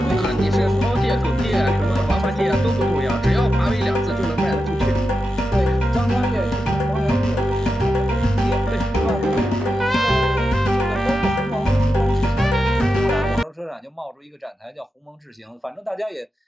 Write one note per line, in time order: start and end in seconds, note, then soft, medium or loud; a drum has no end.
0.00 0.35 D4 medium
0.00 0.35 F#4 medium
0.10 0.23 A1 medium
0.10 0.34 F#3 medium
0.10 0.34 F#4 medium
0.10 0.34 F#5 medium
0.10 high bongo soft
0.10 low conga medium
0.10 low timbale medium
0.24 0.90 G1 medium
0.24 high bongo medium
0.24 low bongo medium
0.24 short guiro medium
0.24 claves medium
0.38 0.50 G3 medium
0.38 0.50 G4 medium
0.38 0.51 G5 medium
0.38 high bongo soft
0.38 low conga medium
0.38 low timbale medium
0.38 short guiro medium
0.53 0.76 G3 medium
0.53 0.76 G4 medium
0.53 0.77 G5 medium
0.53 cowbell loud
0.53 high conga soft
0.53 low agogo medium
0.53 long guiro medium
0.67 high conga soft
0.67 low agogo medium
0.81 0.93 A#3 medium
0.81 0.93 A#4 medium
0.81 0.93 D5 medium
0.81 cowbell medium
0.81 high conga loud
0.81 low agogo loud
0.81 short guiro medium
0.81 claves medium
0.95 1.35 C2 medium
0.95 1.19 G3 medium
0.95 1.19 G4 medium
0.95 1.19 G5 medium
0.95 cowbell medium
0.95 high conga soft
0.95 short guiro medium
1.10 cowbell loud
1.10 high conga soft
1.10 low agogo medium
1.10 long guiro medium
1.24 1.48 A#3 medium
1.24 1.48 A#4 medium
1.24 1.48 C5 medium
1.24 high conga soft
1.24 low agogo loud
1.24 claves medium
1.38 2.04 G1 medium
1.38 cowbell medium
1.38 high conga medium
1.38 low timbale medium
1.38 short guiro medium
1.53 1.76 G3 medium
1.53 1.76 G4 medium
1.53 1.76 G5 medium
1.53 cowbell medium
1.53 high conga medium
1.53 low agogo medium
1.53 short guiro medium
1.67 cowbell loud
1.67 low agogo loud
1.67 long guiro medium
1.67 claves medium
1.81 2.05 A#3 medium
1.81 2.05 A#4 medium
1.81 2.05 D5 medium
1.81 high conga soft
1.95 cowbell medium
1.95 high conga medium
1.95 low agogo medium
1.95 short guiro medium
2.09 2.49 D2 medium
2.09 2.33 G3 medium
2.09 2.33 G4 medium
2.09 2.33 G5 medium
2.09 cowbell medium
2.09 high conga soft
2.09 low conga medium
2.09 low agogo loud
2.09 short guiro medium
2.09 claves medium
2.24 cowbell loud
2.24 high conga soft
2.24 low conga medium
2.24 long guiro medium
2.38 2.50 G3 medium
2.38 2.50 G4 medium
2.38 2.50 G5 medium
2.38 high conga soft
2.52 3.18 G1 medium
2.52 2.76 C4 medium
2.52 2.76 C5 medium
2.52 2.76 D5 medium
2.52 cowbell medium
2.52 high conga medium
2.52 low agogo loud
2.52 short guiro medium
2.52 claves medium
2.67 high conga medium
2.67 low agogo medium
2.67 short guiro medium
2.81 3.04 G3 medium
2.81 3.05 G4 medium
2.81 3.05 G5 medium
2.81 cowbell loud
2.81 high conga soft
2.81 low agogo medium
2.81 long guiro medium
2.96 high conga soft
2.96 low agogo medium
3.10 3.21 A#3 medium
3.10 3.22 A#4 medium
3.10 3.22 D5 medium
3.10 cowbell medium
3.10 high conga loud
3.10 low agogo loud
3.10 short guiro medium
3.10 claves medium
3.24 3.64 C2 loud
3.24 3.47 G3 medium
3.24 3.47 G4 medium
3.24 3.47 G5 medium
3.24 cowbell medium
3.24 high conga soft
3.24 short guiro medium
3.38 cowbell loud
3.38 high conga soft
3.38 low agogo medium
3.52 3.76 A#3 medium
3.52 3.76 A#4 medium
3.52 3.76 C5 medium
3.52 high conga soft
3.52 low agogo loud
3.52 claves medium
3.66 4.33 G1 medium
3.66 cowbell medium
3.66 high conga medium
3.66 short guiro medium
3.81 4.04 G3 medium
3.81 4.04 G4 medium
3.81 4.05 G5 loud
3.81 cowbell medium
3.81 high conga medium
3.81 low agogo medium
3.81 short guiro medium
3.95 cowbell loud
3.95 high conga soft
3.95 low agogo loud
3.95 long guiro medium
3.95 claves medium
4.09 4.33 A#3 medium
4.09 4.33 A#4 medium
4.09 4.33 D5 medium
4.09 high conga soft
4.23 cowbell medium
4.23 high conga loud
4.23 low agogo medium
4.23 short guiro medium
4.37 4.78 D2 medium
4.37 4.61 G3 medium
4.37 4.61 G4 medium
4.37 4.62 G5 medium
4.37 cowbell medium
4.37 high conga soft
4.37 low conga medium
4.37 low agogo loud
4.37 short guiro medium
4.37 claves medium
4.52 cowbell loud
4.52 high bongo medium
4.52 high conga soft
4.66 4.78 G3 medium
4.66 4.78 G4 medium
4.66 4.79 G5 medium
4.66 high conga soft
4.80 5.46 G1 medium
4.80 5.04 C4 medium
4.80 5.04 C5 medium
4.80 5.04 D5 medium
4.80 cowbell medium
4.80 high conga medium
4.80 low timbale medium
4.80 low agogo loud
4.80 short guiro medium
4.80 claves medium
4.95 low bongo medium
4.95 high conga medium
4.95 low agogo medium
4.95 short guiro medium
5.09 5.33 G3 medium
5.09 5.33 G4 medium
5.09 5.33 G5 medium
5.09 cowbell loud
5.09 high conga soft
5.09 low agogo medium
5.09 long guiro medium
5.24 high conga soft
5.24 low agogo medium
5.38 5.50 A#3 medium
5.38 5.50 A#4 medium
5.38 5.50 D5 medium
5.38 cowbell medium
5.38 high conga loud
5.38 low agogo loud
5.38 short guiro medium
5.38 claves medium
5.52 5.92 C2 medium
5.52 5.76 G3 medium
5.52 5.76 G4 medium
5.52 5.76 G5 medium
5.52 cowbell medium
5.52 high conga soft
5.52 short guiro medium
5.66 cowbell loud
5.66 high conga soft
5.66 low agogo medium
5.66 long guiro medium
5.81 6.04 A#3 medium
5.81 6.05 A#4 medium
5.81 6.05 C5 medium
5.81 high conga soft
5.81 low agogo loud
5.81 claves medium
5.94 6.61 G1 medium
5.94 cowbell medium
5.94 high conga medium
5.94 short guiro medium
6.09 6.33 G3 medium
6.09 6.33 G4 medium
6.09 6.33 G5 medium
6.09 cowbell medium
6.09 high conga medium
6.09 low agogo medium
6.09 short guiro medium
6.23 cowbell loud
6.23 low agogo loud
6.23 long guiro medium
6.23 claves medium
6.38 6.61 A#3 medium
6.38 6.61 A#4 medium
6.38 6.61 D5 medium
6.38 high conga soft
6.52 cowbell medium
6.52 high conga loud
6.52 low agogo medium
6.52 short guiro medium
6.66 7.06 D2 medium
6.66 6.90 G3 medium
6.66 6.90 G4 medium
6.66 6.90 G5 medium
6.66 cowbell medium
6.66 high conga soft
6.66 low conga medium
6.66 low agogo loud
6.66 short guiro medium
6.66 claves medium
6.80 cowbell loud
6.80 high conga soft
6.80 long guiro medium
6.95 7.07 G3 medium
6.95 7.07 G4 medium
6.95 7.07 G5 medium
6.95 high conga soft
7.08 7.75 G1 medium
7.08 7.33 C4 medium
7.08 7.33 C5 medium
7.08 7.33 D5 medium
7.08 cowbell medium
7.08 high conga medium
7.08 low timbale medium
7.08 low agogo loud
7.08 short guiro medium
7.08 claves medium
7.23 high conga medium
7.23 low agogo medium
7.23 short guiro medium
7.37 7.61 G3 medium
7.37 7.62 G4 medium
7.37 7.62 G5 medium
7.37 cowbell loud
7.37 high conga soft
7.37 low agogo medium
7.37 long guiro medium
7.51 high conga soft
7.51 low agogo medium
7.66 7.78 A#3 medium
7.66 7.78 A#4 medium
7.66 7.78 D5 medium
7.66 cowbell medium
7.66 high conga loud
7.66 low agogo loud
7.66 short guiro medium
7.66 claves medium
7.79 8.20 C2 loud
7.79 8.04 G3 medium
7.79 8.04 G4 medium
7.79 8.04 G5 medium
7.79 cowbell medium
7.79 high conga soft
7.79 short guiro medium
7.95 cowbell loud
7.95 high conga soft
7.95 low agogo medium
7.95 long guiro medium
8.09 8.32 A#3 medium
8.09 8.33 A#4 medium
8.09 8.33 C5 medium
8.09 high conga soft
8.09 low agogo loud
8.09 claves medium
8.22 8.89 G1 medium
8.22 cowbell medium
8.22 high conga medium
8.22 short guiro medium
8.38 8.61 G3 medium
8.38 8.61 G4 loud
8.38 8.61 G5 loud
8.38 cowbell medium
8.38 high conga medium
8.38 low agogo medium
8.38 short guiro medium
8.52 cowbell loud
8.52 low agogo loud
8.52 long guiro medium
8.52 claves medium
8.66 8.90 A#3 medium
8.66 8.90 A#4 medium
8.66 8.90 D5 medium
8.66 high conga soft
8.80 cowbell medium
8.80 high conga medium
8.80 low agogo medium
8.80 short guiro medium
8.94 9.34 D2 medium
8.94 9.18 G3 medium
8.94 9.18 G4 medium
8.94 9.19 G5 medium
8.94 cowbell medium
8.94 high bongo medium
8.94 high conga soft
8.94 low conga medium
8.94 high timbale loud
8.94 low agogo loud
8.94 short guiro medium
8.94 claves medium
9.05 high timbale medium
9.09 cowbell loud
9.09 high bongo medium
9.09 high conga soft
9.09 low conga medium
9.09 long guiro medium
9.23 9.35 G3 medium
9.23 9.35 G4 medium
9.23 9.36 G5 medium
9.23 high bongo medium
9.23 high conga soft
9.23 high timbale loud
9.33 10.03 G1 medium
9.33 low timbale loud
9.37 9.61 C4 medium
9.37 9.61 C5 medium
9.37 9.62 D5 medium
9.37 cowbell medium
9.37 low bongo loud
9.37 high conga medium
9.37 low agogo loud
9.37 short guiro medium
9.37 claves medium
9.43 low timbale medium
9.51 low bongo loud
9.51 high conga medium
9.51 low agogo medium
9.51 short guiro medium
9.61 low timbale medium
9.66 9.90 G3 medium
9.66 9.90 G4 medium
9.66 9.90 G5 medium
9.66 cowbell loud
9.66 high conga soft
9.66 low agogo medium
9.66 long guiro medium
9.80 10.39 C5 loud
9.80 high conga soft
9.80 low agogo medium
9.94 10.06 A#3 medium
9.94 10.07 A#4 medium
9.94 10.07 D5 medium
9.94 cowbell medium
9.94 high conga loud
9.94 low agogo loud
9.94 short guiro medium
9.94 claves medium
10.08 10.48 C2 medium
10.08 10.32 G3 medium
10.08 10.32 G4 medium
10.08 10.33 G5 medium
10.08 cowbell medium
10.08 high conga soft
10.08 short guiro medium
10.23 cowbell loud
10.23 high conga soft
10.23 low agogo medium
10.37 10.61 A#3 medium
10.37 10.61 A#4 medium
10.37 10.55 A#4 medium
10.37 10.61 C5 medium
10.37 high conga soft
10.37 low agogo loud
10.37 claves medium
10.51 11.18 G1 medium
10.51 10.69 C5 medium
10.51 cowbell medium
10.51 high conga loud
10.51 short guiro medium
10.65 10.90 G3 medium
10.65 10.90 G4 medium
10.65 10.83 G4 medium
10.65 10.90 G5 medium
10.65 cowbell medium
10.65 high conga medium
10.65 low agogo medium
10.65 short guiro medium
10.80 10.97 F4 medium
10.80 cowbell loud
10.80 low agogo loud
10.80 long guiro medium
10.80 claves medium
10.94 11.18 A#3 medium
10.94 11.51 G4 loud
10.94 11.18 A#4 medium
10.94 11.18 D5 medium
10.94 high conga soft
11.09 cowbell medium
11.09 high conga loud
11.09 low agogo medium
11.09 short guiro medium
11.23 11.63 D2 medium
11.23 11.47 G3 medium
11.23 11.47 G4 medium
11.23 11.47 G5 medium
11.23 cowbell medium
11.23 high conga soft
11.23 low conga medium
11.23 low agogo loud
11.23 short guiro medium
11.23 claves medium
11.37 cowbell loud
11.37 high conga soft
11.37 low conga medium
11.51 11.64 G3 medium
11.51 11.64 G4 medium
11.51 11.64 G5 medium
11.51 high conga soft
11.65 12.32 G1 medium
11.65 11.90 C4 medium
11.65 11.90 C5 medium
11.65 11.90 D5 medium
11.65 cowbell medium
11.65 high conga medium
11.65 low agogo loud
11.65 short guiro medium
11.65 claves medium
11.80 high conga medium
11.80 low agogo medium
11.80 short guiro medium
11.95 12.18 G3 medium
11.95 12.18 G4 medium
11.95 12.18 G5 medium
11.95 cowbell loud
11.95 high conga soft
11.95 low agogo medium
11.95 long guiro medium
12.08 high conga soft
12.08 low agogo medium
12.23 12.35 A#3 medium
12.23 12.35 A#4 medium
12.23 12.35 D5 medium
12.23 cowbell medium
12.23 high conga loud
12.23 low agogo loud
12.23 short guiro medium
12.23 claves medium
12.37 12.77 C2 medium
12.37 12.61 G3 medium
12.37 12.61 G4 loud
12.37 12.52 D5 loud
12.37 12.61 G5 medium
12.37 cowbell medium
12.37 short guiro medium
12.51 12.83 A#4 medium
12.51 cowbell loud
12.51 high conga soft
12.51 low agogo medium
12.66 12.89 A#3 medium
12.66 12.90 A#4 medium
12.66 12.90 C5 medium
12.66 high conga soft
12.66 low agogo loud
12.66 claves medium
12.80 13.43 G1 loud
12.80 13.08 G4 medium
12.80 cowbell medium
12.80 high conga medium
12.80 low timbale medium
12.80 short guiro medium
12.94 13.18 G3 medium
12.94 13.18 G4 loud
12.94 13.18 G5 medium
12.94 cowbell medium
12.94 high conga medium
12.94 low agogo medium
12.94 short guiro medium
13.08 13.25 D4 medium
13.08 cowbell loud
13.08 high conga soft
13.08 low agogo loud
13.08 claves medium
13.23 13.43 A#3 medium
13.23 13.37 G4 medium
13.23 13.43 A#4 medium
13.23 13.43 D5 medium
13.23 high conga soft
13.38 13.43 A#4 loud
13.38 cowbell medium
13.38 high conga loud
13.38 low agogo medium
13.38 short guiro medium